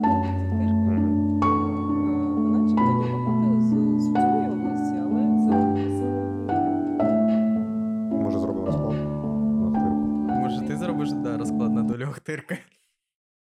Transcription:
0.03 2.77 F#2 medium
0.03 1.42 A5 medium
0.52 1.25 A3 soft
0.97 1.71 D4 soft
1.42 2.18 A4 soft
1.42 2.80 C#6 loud
1.89 2.62 D4 soft
2.37 2.82 A3 soft
2.77 5.52 B2 medium
2.77 4.17 B5 medium
3.27 4.00 A3 soft
3.72 4.46 D4 soft
4.15 4.92 F#4 medium
4.15 5.54 F#5 medium
4.64 5.37 D4 soft
5.11 5.56 A3 soft
5.49 6.96 G2 medium
5.49 6.51 G5 medium
6.01 6.82 B3 soft
6.49 6.99 D4 soft
6.49 6.99 E4 soft
6.49 7.01 F#5 medium
7.00 8.63 A2 soft
7.00 8.66 E5 medium
7.56 8.45 A3 soft
8.11 8.64 C#4 soft
8.11 8.64 E4 soft
8.66 11.93 D2 soft
8.66 10.30 D5 medium
9.24 10.10 A3 soft
9.74 10.65 D4 soft
9.74 10.30 G5 medium
10.29 11.23 F#4 soft
10.29 11.93 F#5 medium
10.89 11.80 D4 soft
11.45 11.93 A3 soft

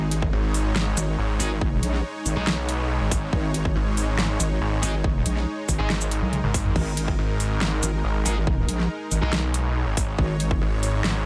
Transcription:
0.00 0.31 G#1 loud
0.00 11.26 G#3 medium
0.00 11.26 D#4 medium
0.00 5.88 C#5 medium
0.11 closed hi-hat medium
0.22 kick loud
0.33 0.95 G#1 medium
0.54 open hi-hat medium
0.76 snare loud
0.97 1.17 G#1 medium
0.97 closed hi-hat medium
0.97 shaker medium
1.19 1.38 G#1 loud
1.40 1.81 G#1 loud
1.40 1.50 G#3 medium
1.40 1.50 D#4 medium
1.40 1.50 G#4 loud
1.40 open hi-hat medium
1.40 shaker medium
1.61 kick loud
1.83 2.03 A#1 loud
1.83 closed hi-hat medium
1.94 snare soft
2.26 2.35 G#1 loud
2.26 open hi-hat medium
2.26 shaker medium
2.36 2.99 B1 medium
2.36 2.46 G#3 medium
2.36 2.46 D#4 medium
2.36 2.46 G#4 medium
2.47 snare loud
2.69 closed hi-hat medium
3.01 3.31 G#1 loud
3.11 kick loud
3.11 open hi-hat medium
3.33 3.74 G#1 loud
3.33 kick loud
3.54 closed hi-hat medium
3.65 kick loud
3.76 4.38 G#1 medium
3.97 open hi-hat medium
4.19 snare loud
4.40 4.60 G#1 medium
4.40 closed hi-hat medium
4.40 shaker medium
4.61 4.81 G#1 loud
4.83 5.24 G#1 loud
4.83 4.93 G#3 medium
4.83 4.93 D#4 medium
4.83 4.93 G#4 medium
4.83 open hi-hat medium
4.83 shaker medium
5.04 kick loud
5.26 5.45 A#1 loud
5.26 closed hi-hat medium
5.37 snare soft
5.69 5.78 G#1 loud
5.69 kick medium
5.69 open hi-hat medium
5.69 shaker medium
5.79 6.21 G#1 medium
5.79 5.89 G#3 medium
5.79 5.89 D#4 medium
5.79 5.89 G#4 loud
5.90 9.32 A#4 medium
5.90 snare loud
6.01 shaker medium
6.11 closed hi-hat medium
6.22 6.42 B1 loud
6.33 closed hi-hat soft
6.33 high tom medium
6.44 6.74 G#1 loud
6.44 high tom medium
6.54 kick loud
6.54 open hi-hat loud
6.65 mid tom medium
6.76 7.17 G#1 loud
6.76 kick loud
6.76 crash medium
6.97 closed hi-hat medium
7.08 kick loud
7.19 7.81 G#1 medium
7.40 open hi-hat medium
7.61 snare loud
7.83 8.03 G#1 loud
7.83 closed hi-hat medium
7.83 shaker medium
8.04 8.24 G#1 loud
8.25 8.67 G#1 loud
8.25 8.36 G#3 medium
8.25 8.36 D#4 medium
8.25 8.36 G#4 loud
8.25 open hi-hat loud
8.25 shaker medium
8.47 kick loud
8.69 8.88 A#1 loud
8.69 closed hi-hat medium
8.80 snare soft
9.11 9.21 G#1 loud
9.11 open hi-hat medium
9.11 shaker medium
9.22 9.85 B1 loud
9.22 9.32 G#3 medium
9.22 9.32 D#4 medium
9.22 9.32 G#4 medium
9.33 11.26 C#5 medium
9.33 snare loud
9.54 closed hi-hat medium
9.87 10.17 G#1 loud
9.97 kick loud
9.97 open hi-hat loud
10.19 10.60 G#1 loud
10.19 kick loud
10.40 closed hi-hat medium
10.51 kick loud
10.61 11.24 G#1 medium
10.83 open hi-hat medium
11.04 snare loud

